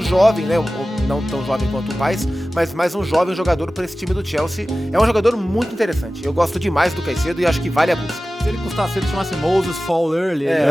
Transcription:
<<
  \new Staff \with { instrumentName = "Clean electric guitar" } { \time 4/4 \key bes \minor \tempo 4 = 97 r1 | r1 | r1 | <des' f' aes'>16 r16 <des' f' aes'>16 <des' f' aes'>16 r4. <des' f' aes'>16 r8. <des' f' aes'>16 <des' f' aes'>16 | }
  \new Staff \with { instrumentName = "FM electric piano" } { \time 4/4 \key bes \minor <des' f' aes' c''>2. <des' f' aes' des''>8 <c' ees' f' aes'>8~ | <c' ees' f' aes'>2.~ <c' ees' f' aes'>8 <c' ees' f' aes'>8~ | <c' ees' f' aes'>2.~ <c' ees' f' aes'>8 r8 | <bes des' g' aes' f''>1 | }
  \new Staff \with { instrumentName = "FM electric piano" } { \clef bass \time 4/4 \key bes \minor bes,4. r2 r8 | r1 | r1 | bes,4. r2 r8 | }
  \new Staff \with { instrumentName = "Lead electric guitar" } { \time 4/4 \key bes \minor aes2 aes4. r8 | r1 | r2. ees'8 f'8 | f'8 ees'8 f'4 aes'8 ges'8 f'8 f'8 | }
  \new Staff \with { instrumentName = "Picked electric bass" } { \clef bass \time 4/4 \key bes \minor bes,,8 r16 bes,,16 r8 des,8 bes,,8 bes,,8 bes,,8 f,,8~ | f,,8 r16 f,,16 r8 f,,8 aes,,8 f,,8 f,,8 ges,,8 | f,,8 r16 f,,16 r8 aes,,8 f,,8 f,,8 f,,8 aes,,8 | bes,,8 r16 bes,,16 r8 des,8 bes,,8 bes,,8 bes,,8 aes,,8 | }
  \new DrumStaff \with { instrumentName = "Drums" } \drummode { \time 4/4 <hh bd>8 hh8 <hh ss>8 <hh bd>8 hh8 <hh bd>8 <hh ss>8 <hh bd>8 | hh8 hh8 <hh ss>8 <hh bd>8 hh8 <hh bd>8 <hh ss>8 hh8 | <hh bd>8 hh8 <hh ss>8 <hh bd>8 hh8 hh8 <hh ss>8 <hh bd>8 | <hh bd>8 hh8 <hh ss>8 <hh bd>8 hh8 <hh bd>8 <hh ss>8 hh8 | }
>>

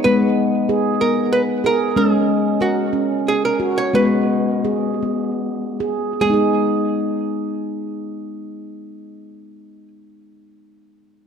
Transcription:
<<
  \new Staff \with { instrumentName = "Hollow-body jazz guitar" } { \time 3/4 \key gis \minor \tempo 4 = 80 b'4. ais'8 b'8 ais'8 | gis'4 fis'4 gis'16 ais'8 cis''16 | b'2~ b'8 r8 | gis'2.~ |
gis'2. | }
  \new Staff \with { instrumentName = "Handpan" } { \time 3/4 \key gis \minor b4 gis'8 b4 gis'8 | cis'4 ais'8 cis'4 fis'8 | b4 gis'8 b4 gis'8 | r2. |
r2. | }
  \new Staff \with { instrumentName = "Handpan" } { \clef bass \time 3/4 \key gis \minor gis8 r2 r8 | gis8 r2 r8 | gis8 r2 r8 | <gis b dis' gis'>2.~ |
<gis b dis' gis'>2. | }
>>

